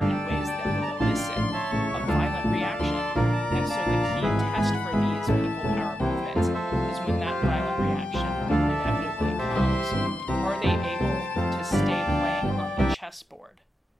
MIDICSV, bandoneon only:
0, 0, Header, 1, 2, 480
1, 0, Start_track
1, 0, Key_signature, -1, "minor"
1, 0, Tempo, 356506
1, 1356, Time_signature, 3, 2, 24, 8
1, 8560, Key_signature, -1, "major"
1, 17425, End_track
2, 0, Start_track
2, 0, Title_t, "Bandoneon"
2, 0, Program_c, 0, 23
2, 0, Note_on_c, 0, 69, 76
2, 0, Note_on_c, 0, 74, 73
2, 0, Note_on_c, 0, 77, 107
2, 153, Note_on_c, 0, 79, 91
2, 167, Note_off_c, 0, 77, 0
2, 381, Note_off_c, 0, 79, 0
2, 383, Note_on_c, 0, 81, 90
2, 591, Note_off_c, 0, 74, 0
2, 592, Note_off_c, 0, 69, 0
2, 614, Note_off_c, 0, 81, 0
2, 627, Note_on_c, 0, 79, 97
2, 642, Note_on_c, 0, 74, 76
2, 1104, Note_on_c, 0, 82, 92
2, 1125, Note_off_c, 0, 79, 0
2, 1214, Note_off_c, 0, 82, 0
2, 1306, Note_off_c, 0, 74, 0
2, 1346, Note_on_c, 0, 81, 103
2, 1362, Note_on_c, 0, 74, 74
2, 1363, Note_on_c, 0, 77, 76
2, 1456, Note_off_c, 0, 81, 0
2, 1573, Note_on_c, 0, 79, 89
2, 1795, Note_off_c, 0, 77, 0
2, 1807, Note_off_c, 0, 79, 0
2, 1815, Note_on_c, 0, 77, 88
2, 1929, Note_off_c, 0, 77, 0
2, 2030, Note_off_c, 0, 74, 0
2, 2049, Note_on_c, 0, 81, 91
2, 2065, Note_on_c, 0, 76, 69
2, 2070, Note_on_c, 0, 73, 71
2, 2513, Note_off_c, 0, 81, 0
2, 2747, Note_off_c, 0, 76, 0
2, 2750, Note_off_c, 0, 73, 0
2, 2805, Note_on_c, 0, 77, 94
2, 2815, Note_on_c, 0, 74, 69
2, 2817, Note_on_c, 0, 69, 62
2, 3030, Note_off_c, 0, 77, 0
2, 3035, Note_on_c, 0, 79, 82
2, 3274, Note_on_c, 0, 81, 76
2, 3290, Note_off_c, 0, 79, 0
2, 3385, Note_off_c, 0, 81, 0
2, 3484, Note_off_c, 0, 74, 0
2, 3485, Note_off_c, 0, 69, 0
2, 3508, Note_on_c, 0, 77, 82
2, 3523, Note_on_c, 0, 74, 64
2, 3526, Note_on_c, 0, 69, 61
2, 3989, Note_on_c, 0, 81, 96
2, 4016, Note_off_c, 0, 77, 0
2, 4198, Note_off_c, 0, 74, 0
2, 4199, Note_off_c, 0, 69, 0
2, 4223, Note_off_c, 0, 81, 0
2, 4244, Note_on_c, 0, 77, 100
2, 4257, Note_on_c, 0, 70, 76
2, 4259, Note_on_c, 0, 74, 75
2, 4470, Note_off_c, 0, 77, 0
2, 4483, Note_on_c, 0, 81, 86
2, 4593, Note_off_c, 0, 81, 0
2, 4726, Note_on_c, 0, 82, 83
2, 4835, Note_off_c, 0, 82, 0
2, 4923, Note_off_c, 0, 70, 0
2, 4924, Note_off_c, 0, 74, 0
2, 4966, Note_on_c, 0, 81, 96
2, 4982, Note_on_c, 0, 74, 75
2, 4984, Note_on_c, 0, 77, 70
2, 5411, Note_off_c, 0, 81, 0
2, 5434, Note_on_c, 0, 82, 105
2, 5544, Note_off_c, 0, 82, 0
2, 5640, Note_off_c, 0, 74, 0
2, 5641, Note_off_c, 0, 77, 0
2, 5689, Note_on_c, 0, 76, 104
2, 5698, Note_on_c, 0, 68, 64
2, 5699, Note_on_c, 0, 71, 71
2, 5915, Note_on_c, 0, 78, 80
2, 5932, Note_off_c, 0, 76, 0
2, 6024, Note_off_c, 0, 78, 0
2, 6153, Note_on_c, 0, 80, 87
2, 6356, Note_off_c, 0, 68, 0
2, 6356, Note_off_c, 0, 71, 0
2, 6378, Note_off_c, 0, 80, 0
2, 6382, Note_on_c, 0, 78, 91
2, 6626, Note_on_c, 0, 76, 77
2, 6635, Note_off_c, 0, 78, 0
2, 6639, Note_on_c, 0, 68, 57
2, 6639, Note_on_c, 0, 71, 57
2, 7079, Note_off_c, 0, 68, 0
2, 7079, Note_off_c, 0, 71, 0
2, 8016, Note_off_c, 0, 76, 0
2, 8083, Note_on_c, 0, 72, 82
2, 8094, Note_on_c, 0, 67, 60
2, 8096, Note_on_c, 0, 64, 56
2, 8531, Note_off_c, 0, 72, 0
2, 8537, Note_off_c, 0, 67, 0
2, 8538, Note_off_c, 0, 64, 0
2, 8561, Note_on_c, 0, 77, 77
2, 8571, Note_on_c, 0, 72, 58
2, 8572, Note_on_c, 0, 69, 64
2, 8670, Note_off_c, 0, 77, 0
2, 8792, Note_off_c, 0, 69, 0
2, 8792, Note_off_c, 0, 72, 0
2, 8801, Note_on_c, 0, 76, 83
2, 8812, Note_on_c, 0, 69, 64
2, 8812, Note_on_c, 0, 72, 52
2, 9478, Note_off_c, 0, 76, 0
2, 9484, Note_off_c, 0, 69, 0
2, 9484, Note_off_c, 0, 72, 0
2, 9543, Note_on_c, 0, 74, 71
2, 9649, Note_off_c, 0, 74, 0
2, 9770, Note_on_c, 0, 72, 92
2, 9779, Note_on_c, 0, 67, 66
2, 9782, Note_on_c, 0, 65, 68
2, 10674, Note_off_c, 0, 72, 0
2, 10679, Note_off_c, 0, 67, 0
2, 10680, Note_off_c, 0, 65, 0
2, 10962, Note_on_c, 0, 72, 77
2, 10969, Note_on_c, 0, 65, 54
2, 10975, Note_on_c, 0, 67, 56
2, 11407, Note_off_c, 0, 72, 0
2, 11411, Note_off_c, 0, 65, 0
2, 11414, Note_off_c, 0, 67, 0
2, 11450, Note_on_c, 0, 77, 103
2, 11453, Note_on_c, 0, 74, 66
2, 11456, Note_on_c, 0, 69, 71
2, 11672, Note_off_c, 0, 69, 0
2, 11690, Note_on_c, 0, 76, 94
2, 11691, Note_off_c, 0, 77, 0
2, 11693, Note_on_c, 0, 69, 63
2, 12115, Note_off_c, 0, 74, 0
2, 12356, Note_off_c, 0, 69, 0
2, 12389, Note_on_c, 0, 74, 73
2, 12426, Note_off_c, 0, 76, 0
2, 12499, Note_off_c, 0, 74, 0
2, 12635, Note_on_c, 0, 76, 97
2, 12638, Note_on_c, 0, 72, 78
2, 12639, Note_on_c, 0, 67, 68
2, 13546, Note_off_c, 0, 76, 0
2, 13548, Note_off_c, 0, 67, 0
2, 13548, Note_off_c, 0, 72, 0
2, 13850, Note_on_c, 0, 76, 76
2, 13852, Note_on_c, 0, 67, 57
2, 13853, Note_on_c, 0, 72, 63
2, 14299, Note_off_c, 0, 67, 0
2, 14299, Note_off_c, 0, 72, 0
2, 14342, Note_on_c, 0, 72, 67
2, 14344, Note_on_c, 0, 81, 98
2, 14346, Note_off_c, 0, 76, 0
2, 14449, Note_off_c, 0, 81, 0
2, 14564, Note_off_c, 0, 72, 0
2, 14577, Note_on_c, 0, 79, 91
2, 14584, Note_on_c, 0, 72, 69
2, 15162, Note_off_c, 0, 79, 0
2, 15215, Note_on_c, 0, 79, 67
2, 15254, Note_off_c, 0, 72, 0
2, 15303, Note_off_c, 0, 79, 0
2, 15304, Note_on_c, 0, 77, 79
2, 15307, Note_on_c, 0, 72, 62
2, 15311, Note_on_c, 0, 69, 64
2, 15749, Note_off_c, 0, 77, 0
2, 15750, Note_off_c, 0, 72, 0
2, 15752, Note_off_c, 0, 69, 0
2, 15793, Note_on_c, 0, 83, 106
2, 15796, Note_on_c, 0, 74, 78
2, 15796, Note_on_c, 0, 77, 76
2, 16006, Note_off_c, 0, 77, 0
2, 16008, Note_off_c, 0, 74, 0
2, 16009, Note_off_c, 0, 83, 0
2, 16027, Note_on_c, 0, 77, 74
2, 16027, Note_on_c, 0, 81, 105
2, 16028, Note_on_c, 0, 74, 69
2, 16686, Note_off_c, 0, 77, 0
2, 16687, Note_off_c, 0, 74, 0
2, 16740, Note_on_c, 0, 74, 77
2, 16757, Note_off_c, 0, 81, 0
2, 16822, Note_on_c, 0, 72, 74
2, 16823, Note_off_c, 0, 74, 0
2, 16916, Note_off_c, 0, 72, 0
2, 16926, Note_on_c, 0, 74, 93
2, 17194, Note_off_c, 0, 74, 0
2, 17215, Note_on_c, 0, 79, 109
2, 17221, Note_on_c, 0, 74, 75
2, 17221, Note_on_c, 0, 76, 82
2, 17425, Note_off_c, 0, 74, 0
2, 17425, Note_off_c, 0, 76, 0
2, 17425, Note_off_c, 0, 79, 0
2, 17425, End_track
0, 0, End_of_file